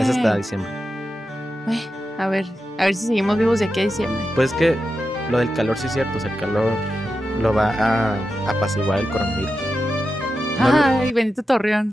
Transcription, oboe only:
0.00 0.13 A4 medium
0.14 0.21 B4 medium
0.30 0.45 A4 medium
0.48 0.62 G4 medium
0.62 1.30 G4 medium
1.28 2.58 F#4 medium
3.23 3.30 G4 medium
3.38 3.73 A4 medium
3.71 3.87 C5 medium
3.88 4.02 A#4 medium
4.02 4.17 D5 medium
4.36 4.43 C5 medium
4.50 4.58 A#4 medium
4.67 4.84 A4 medium
4.83 4.98 A#4 medium
4.98 5.06 C5 medium
5.16 5.32 G4 medium
5.31 5.63 A4 medium
5.65 5.79 G4 medium
5.79 5.95 F#4 loud
5.96 6.26 A4 medium
6.27 6.34 G4 medium
6.43 6.59 F#4 medium
6.57 6.91 A4 medium
6.90 7.07 G4 medium
7.05 7.21 F#4 medium
7.21 7.35 A4 medium
7.52 7.59 A#4 medium
7.68 7.76 A4 medium
7.83 7.97 G4 medium
7.98 8.16 F#4 medium
8.15 8.29 A4 medium
8.30 8.38 A#4 medium
8.47 8.77 C5 medium
8.78 8.96 D#5 medium
8.94 9.11 D5 medium
9.10 9.42 F5 medium
9.42 9.57 D#5 medium
9.58 9.76 D5 loud
9.74 9.91 C5 medium
9.90 10.08 D5 loud
10.06 10.22 D#5 medium
10.21 10.38 C5 medium
10.36 10.69 D5 medium
10.67 10.83 C5 medium
10.83 10.91 A#4 loud
10.98 11.11 D5 medium

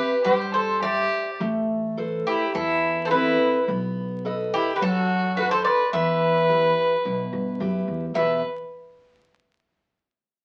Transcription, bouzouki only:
0.00 0.24 B4 medium
0.25 0.51 C5 medium
0.54 0.81 C5 medium
0.83 1.36 D5 medium
2.27 2.53 G4 medium
2.55 3.02 A4 medium
3.05 3.10 C5 medium
3.11 3.64 B4 medium
4.54 4.76 G4 medium
4.76 4.82 B4 medium
4.82 5.40 A4 medium
5.37 5.51 B4 medium
5.51 5.64 C5 loud
5.65 5.93 D5 medium
5.93 7.56 E5 medium
8.15 8.41 E5 medium

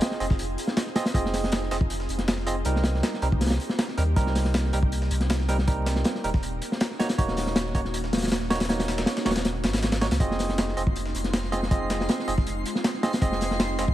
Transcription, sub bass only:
0.20 0.57 F1 medium
1.14 1.70 F1 loud
1.71 2.08 F1 medium
2.09 2.64 F1 medium
2.66 3.02 C2 medium
3.22 3.58 C2 medium
3.98 4.15 D#2 loud
4.16 4.72 C2 loud
4.73 5.09 C2 medium
5.11 6.04 C2 medium
6.24 6.60 D#1 medium
7.18 7.74 D#1 loud
7.75 8.11 D#1 medium
8.13 9.06 D#1 medium
9.26 9.65 D#1 medium
9.64 10.10 G#1 loud
10.11 10.19 C#2 loud
10.20 10.75 F1 loud
10.77 11.13 F1 medium
11.15 12.08 F1 medium
12.28 12.64 F1 medium
13.22 13.77 F1 loud
13.79 13.93 F1 medium

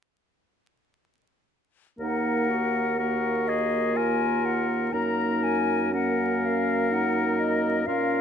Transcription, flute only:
2.01 3.49 F#5 soft
3.48 3.98 D#5 soft
3.96 4.47 G#5 soft
4.45 4.95 F#5 soft
4.93 5.45 A#5 soft
5.43 5.94 G#5 soft
5.94 6.47 F#5 soft
6.46 6.95 F5 soft
6.93 7.41 F#5 soft
7.39 7.88 D#5 soft
7.86 8.20 F5 medium

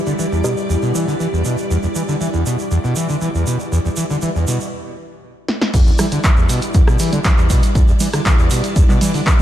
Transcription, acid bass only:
0.07 0.13 D3 loud
0.19 0.26 E3 medium
0.32 0.42 E2 medium
0.44 0.55 B2 medium
0.69 0.76 E2 medium
0.82 0.92 B2 medium
0.95 1.05 E3 medium
1.08 1.14 D3 medium
1.20 1.27 E3 medium
1.33 1.43 E2 medium
1.45 1.56 B2 medium
1.70 1.77 E2 medium
1.83 1.87 E2 medium
1.95 2.03 E3 medium
2.08 2.15 D3 medium
2.21 2.28 E3 loud
2.34 2.44 E2 medium
2.46 2.57 B2 medium
2.71 2.78 E2 loud
2.84 2.94 B2 medium
2.96 3.07 E3 loud
3.09 3.16 D3 loud
3.21 3.29 E3 loud
3.35 3.45 E2 medium
3.47 3.57 B2 medium
3.72 3.79 E2 loud
3.85 3.89 E2 medium
3.97 4.04 E3 medium
4.10 4.17 D3 loud
4.22 4.29 E3 loud
4.35 4.45 E2 medium
4.48 4.58 B2 medium
5.74 5.81 E2 loud
5.87 5.91 E2 medium
5.99 6.06 E3 medium
6.12 6.19 D3 loud
6.24 6.31 E3 loud
6.37 6.47 E2 medium
6.49 6.60 B2 medium
6.74 6.82 E2 loud
6.87 6.97 B2 loud
7.00 7.10 E3 loud
7.13 7.19 D3 loud
7.25 7.32 E3 loud
7.38 7.48 E2 medium
7.50 7.61 B2 medium
7.75 7.82 E2 loud
7.88 7.92 E2 medium
8.01 8.08 E3 medium
8.14 8.20 D3 loud
8.26 8.33 E3 loud
8.39 8.49 E2 medium
8.51 8.62 B2 medium
8.76 8.83 E2 loud
8.89 8.99 B2 loud
9.01 9.12 E3 loud
9.14 9.21 D3 loud
9.27 9.34 E3 loud

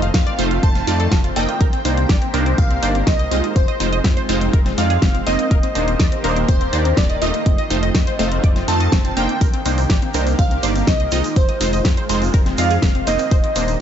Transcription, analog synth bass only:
0.00 0.10 F1 loud
0.14 0.25 F2 medium
0.39 0.59 F1 loud
0.63 0.83 F1 loud
0.88 1.08 F2 loud
1.12 1.32 F1 medium
1.36 1.47 F1 medium
1.61 1.71 C2 loud
1.85 2.05 C2 loud
2.09 2.20 G1 medium
2.34 2.54 C2 loud
2.58 2.79 C2 loud
2.83 3.03 G1 loud
3.07 3.27 C2 medium
3.31 3.42 C2 medium
3.56 3.66 F1 loud
3.80 4.01 F1 loud
4.05 4.15 F2 medium
4.29 4.49 F1 loud
4.53 4.74 F1 loud
4.78 4.98 F2 loud
5.02 5.23 F1 medium
5.27 5.37 F1 medium
5.51 5.61 D#1 loud
5.75 5.96 D#1 loud
6.00 6.10 D#2 medium
6.24 6.45 D#1 loud
6.49 6.69 D#1 loud
6.73 6.93 D#2 loud
6.97 7.18 D#1 medium
7.22 7.32 D#1 medium
7.46 7.56 F1 loud
7.71 7.91 F1 loud
7.95 8.05 F2 medium
8.19 8.40 F1 loud
8.44 8.64 F1 loud
8.68 8.88 F2 loud
8.92 9.13 F1 medium
9.17 9.27 F1 medium
9.41 9.51 C2 loud
9.66 9.86 C2 loud
9.90 10.00 G1 medium
10.14 10.35 C2 loud
10.39 10.59 C2 loud
10.63 10.84 G1 medium
10.88 11.08 C2 medium
11.12 11.22 C2 medium
11.36 11.47 F1 loud
11.61 11.81 F1 loud
11.85 11.95 F2 medium
12.09 12.30 F1 loud
12.34 12.54 F1 loud
12.58 12.79 F2 loud
12.83 13.03 F1 medium
13.07 13.17 F1 medium
13.31 13.42 D#1 loud
13.56 13.76 D#1 loud

